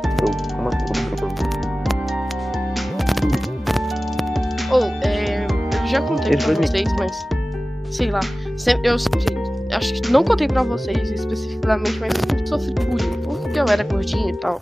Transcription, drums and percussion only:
0.04 kick loud
0.04 closed hi-hat medium
0.27 closed hi-hat medium
0.33 closed hi-hat medium
0.39 closed hi-hat medium
0.44 closed hi-hat medium
0.49 closed hi-hat medium
0.72 kick medium
0.72 closed hi-hat soft
0.72 open hi-hat medium
0.80 closed hi-hat medium
0.87 closed hi-hat medium
0.95 snare loud
0.95 clap loud
0.95 closed hi-hat medium
1.18 closed hi-hat medium
1.40 kick loud
1.40 closed hi-hat medium
1.63 closed hi-hat medium
1.86 kick loud
1.86 closed hi-hat medium
2.08 closed hi-hat medium
2.31 closed hi-hat medium
2.54 closed hi-hat medium
2.77 snare loud
2.77 clap medium
2.77 closed hi-hat medium
2.99 kick loud
2.99 closed hi-hat medium
3.07 closed hi-hat medium
3.15 closed hi-hat medium
3.22 kick loud
3.22 closed hi-hat medium
3.30 closed hi-hat medium
3.34 cross-stick medium
3.34 closed hi-hat medium
3.37 closed hi-hat medium
3.45 closed hi-hat medium
3.68 kick loud
3.68 closed hi-hat medium
3.90 closed hi-hat medium
3.96 closed hi-hat medium
4.02 closed hi-hat medium
4.08 closed hi-hat medium
4.13 closed hi-hat medium
4.36 kick medium
4.36 closed hi-hat soft
4.36 open hi-hat soft
4.43 closed hi-hat medium
4.51 closed hi-hat medium
4.58 snare loud
4.58 clap medium
4.58 closed hi-hat medium
4.81 closed hi-hat medium
5.04 kick loud
5.04 closed hi-hat medium
5.27 closed hi-hat medium
5.49 kick loud
5.49 closed hi-hat medium
5.72 kick loud
5.72 snare loud
5.72 clap medium
5.72 closed hi-hat medium
5.95 closed hi-hat medium
6.18 closed hi-hat soft
6.25 closed hi-hat medium
6.33 closed hi-hat medium
6.40 snare loud
6.40 clap loud
6.40 closed hi-hat medium
6.48 closed hi-hat medium
6.55 closed hi-hat medium
6.63 kick loud
6.63 cross-stick medium
6.63 closed hi-hat medium
6.71 closed hi-hat medium
6.78 closed hi-hat medium
6.86 kick loud
6.86 closed hi-hat medium
6.98 cross-stick medium
6.98 closed hi-hat medium
7.08 closed hi-hat soft
7.08 open hi-hat medium
7.21 closed hi-hat medium
7.31 kick loud
7.99 kick medium
8.22 snare loud
8.22 clap medium
8.68 kick loud
9.13 kick loud
10.04 snare loud
10.04 clap medium
10.27 kick loud
10.49 kick medium
10.95 kick loud
11.63 kick medium
11.86 snare loud
11.86 clap medium
12.31 kick loud
12.77 kick loud
12.99 kick loud
12.99 snare loud
12.99 clap medium
13.68 snare loud
13.68 clap loud
13.90 kick loud
14.13 kick loud

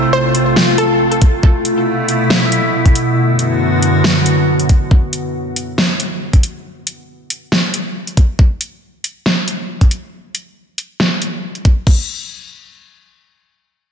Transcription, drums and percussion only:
0.35 closed hi-hat medium
0.56 snare loud
0.78 closed hi-hat medium
1.12 closed hi-hat soft
1.22 kick loud
1.22 closed hi-hat medium
1.43 kick loud
1.65 closed hi-hat medium
2.08 closed hi-hat medium
2.30 snare loud
2.52 closed hi-hat medium
2.86 kick medium
2.86 closed hi-hat soft
2.95 closed hi-hat medium
3.39 closed hi-hat medium
3.83 closed hi-hat medium
4.04 snare loud
4.26 closed hi-hat medium
4.59 closed hi-hat soft
4.69 kick loud
4.69 closed hi-hat medium
4.91 kick loud
5.13 closed hi-hat medium
5.56 closed hi-hat medium
5.78 snare loud
6.00 closed hi-hat medium
6.33 kick medium
6.33 closed hi-hat soft
6.43 closed hi-hat medium
6.87 closed hi-hat medium
7.30 closed hi-hat medium
7.52 snare loud
7.74 closed hi-hat medium
8.07 closed hi-hat soft
8.17 kick medium
8.17 closed hi-hat medium
8.39 kick loud
8.61 closed hi-hat medium
9.04 closed hi-hat medium
9.26 snare loud
9.48 closed hi-hat medium
9.81 kick medium
9.81 closed hi-hat soft
9.91 closed hi-hat medium
10.35 closed hi-hat medium
10.78 closed hi-hat medium
11.00 snare loud
11.22 closed hi-hat medium
11.55 closed hi-hat soft
11.65 kick medium
11.65 closed hi-hat medium
11.87 kick loud
11.87 crash medium

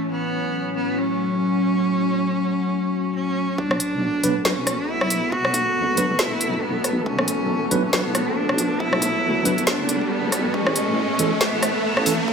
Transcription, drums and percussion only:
3.58 kick loud
3.71 cross-stick medium
3.80 closed hi-hat medium
4.23 closed hi-hat medium
4.45 snare loud
4.67 cross-stick medium
4.67 closed hi-hat medium
5.01 kick medium
5.01 cross-stick medium
5.10 closed hi-hat medium
5.32 kick loud
5.45 cross-stick medium
5.54 kick loud
5.54 closed hi-hat medium
5.97 closed hi-hat medium
6.19 snare loud
6.41 closed hi-hat medium
6.54 kick medium
6.84 cross-stick soft
6.84 closed hi-hat medium
7.06 kick loud
7.19 cross-stick medium
7.28 closed hi-hat medium
7.71 closed hi-hat medium
7.93 snare loud
8.15 cross-stick medium
8.15 closed hi-hat medium
8.49 kick medium
8.49 cross-stick medium
8.58 closed hi-hat medium
8.80 kick loud
8.93 cross-stick medium
9.02 kick loud
9.02 closed hi-hat medium
9.45 closed hi-hat medium
9.58 closed hi-hat soft
9.67 snare loud
9.89 closed hi-hat medium
10.01 kick medium
10.32 cross-stick medium
10.32 closed hi-hat medium
10.54 kick loud
10.67 cross-stick medium
10.76 closed hi-hat medium
11.19 closed hi-hat medium
11.41 snare loud
11.63 cross-stick medium
11.63 closed hi-hat medium
11.97 kick medium
11.97 cross-stick medium
12.06 open hi-hat medium
12.28 kick loud

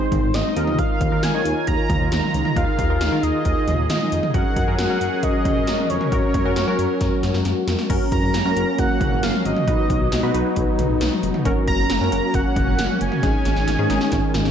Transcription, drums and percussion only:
0.12 kick loud
0.12 closed hi-hat medium
0.12 mid tom loud
0.34 snare loud
0.34 closed hi-hat medium
0.56 closed hi-hat medium
0.67 mid tom medium
0.79 kick loud
0.79 closed hi-hat medium
1.01 kick medium
1.01 closed hi-hat medium
1.23 snare loud
1.23 closed hi-hat medium
1.45 closed hi-hat medium
1.67 kick medium
1.67 closed hi-hat medium
1.90 kick loud
1.90 closed hi-hat medium
1.90 mid tom medium
2.12 snare loud
2.12 closed hi-hat medium
2.23 mid tom medium
2.34 closed hi-hat medium
2.45 mid tom medium
2.56 kick loud
2.56 closed hi-hat medium
2.79 kick medium
2.79 closed hi-hat medium
3.01 snare loud
3.01 closed hi-hat medium
3.23 closed hi-hat medium
3.45 kick medium
3.45 closed hi-hat medium
3.68 closed hi-hat medium
3.68 mid tom loud
3.90 snare loud
3.90 closed hi-hat medium
4.01 mid tom medium
4.12 closed hi-hat medium
4.23 mid tom medium
4.34 kick loud
4.34 closed hi-hat medium
4.56 kick medium
4.56 closed hi-hat medium
4.79 snare loud
4.79 closed hi-hat medium
5.01 closed hi-hat medium
5.23 kick medium
5.23 closed hi-hat medium
5.45 kick loud
5.45 closed hi-hat medium
5.45 mid tom medium
5.67 snare loud
5.67 closed hi-hat medium
5.79 mid tom medium
5.90 closed hi-hat medium
6.01 mid tom loud
6.12 kick loud
6.12 closed hi-hat medium
6.34 kick medium
6.34 closed hi-hat medium
6.34 mid tom medium
6.56 snare loud
6.56 closed hi-hat medium
6.79 closed hi-hat medium
7.01 kick medium
7.01 snare medium
7.01 closed hi-hat medium
7.23 snare medium
7.23 closed hi-hat medium
7.34 snare medium
7.45 snare medium
7.45 closed hi-hat medium
7.68 snare loud
7.68 closed hi-hat medium
7.79 snare medium
7.90 kick loud
7.90 closed hi-hat medium
7.90 crash medium
8.12 kick medium
8.12 closed hi-hat medium
8.34 snare loud
8.34 closed hi-hat medium
8.57 closed hi-hat medium
8.78 kick medium
8.78 closed hi-hat medium
9.01 kick loud
9.01 closed hi-hat medium
9.01 mid tom loud
9.23 snare loud
9.23 closed hi-hat medium
9.34 mid tom medium
9.45 closed hi-hat medium
9.56 mid tom medium
9.68 kick loud
9.68 closed hi-hat medium
9.90 kick medium
9.90 closed hi-hat medium
10.12 snare loud
10.12 closed hi-hat medium
10.35 closed hi-hat medium
10.56 kick medium
10.56 closed hi-hat medium
10.79 closed hi-hat medium
10.79 mid tom loud
11.01 snare loud
11.01 closed hi-hat medium
11.12 mid tom medium
11.23 closed hi-hat medium
11.34 mid tom medium
11.45 kick loud
11.45 closed hi-hat medium
11.68 kick medium
11.68 closed hi-hat medium
11.90 snare loud
11.90 closed hi-hat medium
12.12 closed hi-hat medium
12.34 kick medium
12.34 closed hi-hat medium
12.56 kick loud
12.56 closed hi-hat medium
12.56 mid tom medium
12.79 snare loud
12.79 closed hi-hat medium
12.90 mid tom medium
13.01 closed hi-hat medium
13.12 mid tom loud
13.23 kick loud
13.23 snare medium
13.23 closed hi-hat medium
13.45 snare medium
13.45 closed hi-hat medium
13.56 snare medium
13.68 snare medium
13.68 closed hi-hat medium
13.90 snare medium
13.90 closed hi-hat medium
14.01 snare medium
14.12 kick medium
14.12 snare medium
14.12 closed hi-hat medium
14.34 snare medium
14.34 closed hi-hat medium
14.45 snare medium

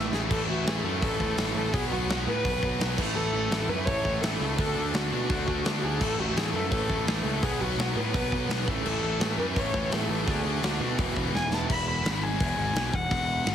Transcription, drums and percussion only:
0.13 snare medium
0.31 kick loud
0.31 crash loud
0.67 snare loud
0.67 open hi-hat medium
1.02 kick loud
1.02 open hi-hat medium
1.20 kick medium
1.38 snare loud
1.38 open hi-hat medium
1.74 kick loud
1.74 open hi-hat medium
2.10 snare loud
2.10 open hi-hat medium
2.45 kick loud
2.45 open hi-hat medium
2.63 kick medium
2.81 snare loud
2.81 open hi-hat medium
2.98 kick loud
2.98 crash loud
3.51 snare loud
3.51 open hi-hat medium
3.87 kick loud
3.87 open hi-hat medium
4.05 kick medium
4.23 snare loud
4.23 open hi-hat medium
4.58 kick loud
4.58 open hi-hat medium
4.94 snare loud
4.94 open hi-hat medium
5.30 kick loud
5.30 open hi-hat medium
5.48 kick medium
5.65 snare loud
5.65 open hi-hat medium
6.01 kick loud
6.01 crash loud
6.37 snare loud
6.37 open hi-hat medium
6.72 kick loud
6.72 open hi-hat medium
6.90 kick medium
7.07 snare loud
7.07 open hi-hat medium
7.43 kick loud
7.43 open hi-hat medium
7.79 snare loud
7.79 open hi-hat medium
8.14 kick loud
8.14 open hi-hat medium
8.32 kick medium
8.50 snare loud
8.50 open hi-hat medium
8.68 kick loud
8.86 crash loud
9.20 snare loud
9.20 open hi-hat medium
9.56 kick loud
9.56 open hi-hat medium
9.74 kick medium
9.92 snare loud
9.92 open hi-hat medium
10.27 kick loud
10.27 open hi-hat medium
10.63 snare loud
10.63 open hi-hat medium
10.99 kick loud
10.99 open hi-hat medium
11.16 kick medium
11.35 snare medium
11.53 snare medium
11.70 kick loud
11.70 crash loud
12.05 snare loud
12.05 open hi-hat medium
12.40 kick loud
12.40 open hi-hat medium
12.76 snare loud
12.76 open hi-hat medium
12.94 kick medium
13.11 kick loud
13.11 open hi-hat medium
13.46 snare loud
13.46 open hi-hat medium

